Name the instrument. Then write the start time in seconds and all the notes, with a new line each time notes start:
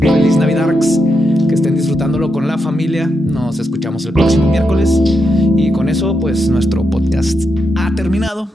fm electric piano
0.02 D3 F3 A3
0.07 C4 E4
4.15 D2 E3 G3 A3
4.20 C4 E4